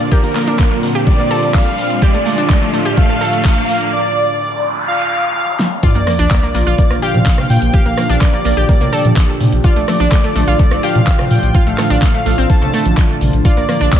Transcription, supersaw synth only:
Already playing: D5
0.12 A#4
1.07 D5
1.55 F5
2.02 D5
2.98 F5
3.45 F5
3.93 D5
4.88 F5
5.35 F5
5.83 D5
6.78 D5
7.02 F5
7.50 G5
7.74 F5
8.21 D5
8.69 D5
9.64 D5
10.60 D5
10.83 F5
11.31 G5
11.55 F5
12.02 F5
12.50 A5
13.45 D5

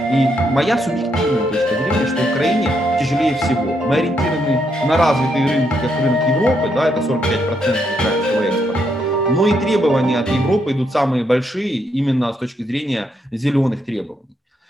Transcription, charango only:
0.00 D5 F5
0.12 A#4 D5 F5
0.25 D5 F5
0.39 A#4 D5 F5
0.52 D5 F5
0.64 A#4 D5 F5
0.77 A#4 D5 F5
0.88 A#4 D5 F5
1.01 D5 F5
1.14 A4 C5 F5
1.27 C5 F5
1.39 A4 C5 F5
1.52 C5 F5
1.64 A4 C5 F5
1.77 A4 C5 F5
1.89 A4 C5 F5
2.03 C5 F5
2.16 A4 C5 F5
2.29 C5 F5
2.41 A4 C5 F5
2.53 C5 F5
2.67 A4 C5 F5
2.78 A4 C5 F5
2.92 A4 C5 F5
3.05 C5 F5
3.17 A4 C5 F5
3.29 C5 F5
3.41 A4 C5 F5
3.54 C5 F5
3.67 A4 C5 F5
3.80 A4 C5 F5
3.93 A4 C5 F5
4.05 C5 F5
4.18 G4 A#4 D#5 G5 A#5
4.30 A#4 D#5 A#5
4.43 A#4 D#5 G5 A#5
4.56 A#4 D#5 A#5
4.68 A#4 D#5 G5 A#5
4.81 G4 A#4 D#5 G5 A#5
4.93 G4 A#4 D#5 G5 A#5
5.06 A#4 D#5 A#5
5.19 G4 A#4 D#5 G5 A#5
5.33 A#4 D#5 A#5
5.46 A#4 D#5 G5 A#5
5.59 A#4 D#5 A#5
5.70 A#4 D#5 G5 A#5
5.83 G4 A#4 D#5 G5 A#5
5.96 G4 A#4 D#5 G5 A#5
6.08 A#4 D#5 A#5
6.21 G4 A#4 D#5 G5 A#5
6.34 A#4 D#5 A#5
6.46 A#4 D#5 G5 A#5
6.60 A#4 D#5 A#5
6.71 A#4 D#5 G5 A#5
6.84 G4 A#4 D#5 G5 A#5
6.96 G4 A#4 D#5 G5 A#5
7.11 A#4 D#5 A#5
7.23 G4 A#4 D5 G5 A#5
7.35 A#4 D5 A#5
7.48 A#4 D5 G5 A#5
7.60 A#4 D5 A#5
7.72 A#4 D5 G5 A#5
7.84 G4 A#4 D5 G5 A#5
7.98 G4 A#4 D5 G5 A#5
8.10 A#4 D5 A#5
8.24 G4 A#4 D5 G5 A#5
8.35 A#4 D5 A#5
8.48 A#4 D5 G5 A#5
8.62 A#4 D5 A#5
8.73 A#4 D5 G5 A#5
8.87 G4 A#4 D5 G5 A#5
8.99 G4 A#4 D5 G5 A#5
9.13 A#4 D5 A#5
9.25 G4 A#4 D5 G5 A#5
9.38 A#4 D5 A#5
9.52 A#4 D5 G5 A#5
9.63 A#4 D5 A#5
9.77 A#4 D5 G5 A#5
9.89 G4 A#4 D5 G5 A#5
10.03 G4 A#4 D5 G5 A#5
10.15 A#4 D5 A#5
10.27 G4 A#4 D5 G5 A#5

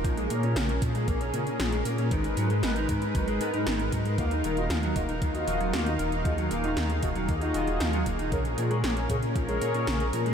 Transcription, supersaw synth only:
Already playing: A#4
0.05 C#4 G#4
2.12 G#3 D#4 A#4 B4
4.18 D#3 F5
6.25 G#4
8.32 C#4 A#4

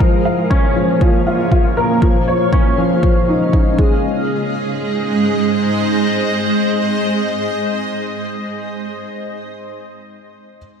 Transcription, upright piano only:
0.00 F3
0.25 F5
0.50 C#4
0.76 F3
1.01 F3
1.27 F4
1.52 F4
1.77 A#4
2.02 F3
2.28 C#5
2.53 C#4
2.78 F3
3.03 F3
3.28 D#4
3.53 D#4
3.78 G#3

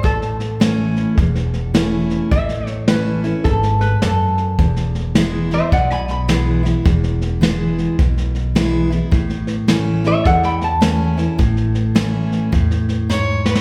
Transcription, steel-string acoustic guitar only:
0.03 A2
0.60 E3 A3 C#4 E4
1.19 E2
1.74 E3 A3 C#4 E4
2.32 A2
2.88 E3 A3 C#4 E4
3.24 C#4 E4
3.46 G#2
4.02 F#2
4.59 E2
5.15 E3 G#3 B3 E4
5.51 B3 E4
5.72 B2
6.28 E3 G#3 B3 E4
6.63 B3 E4
6.85 E2
7.41 E3 G#3 B3 E4
7.99 B2
8.55 E3 G#3 B3 E4
8.90 B3 E4
9.11 A2
9.68 E3 A3 C#4 E4
10.04 C#4 E4
10.26 E2
10.81 E3 A3 C#4 E4
11.17 C#4 E4
11.38 A2
11.95 E3 A3 C#4 E4
12.52 A2
13.09 G#2

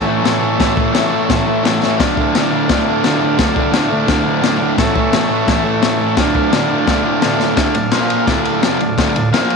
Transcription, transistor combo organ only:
Already playing: A4 C#5 E5
1.66 C#5
1.98 A4 D5 F5
4.78 A4 C#5 E5
6.18 A4 D5 F5
7.55 A4 D5 F5
7.92 F4 A#4 F5
8.25 F4 A4 D5
9.32 F4 A#4 F5

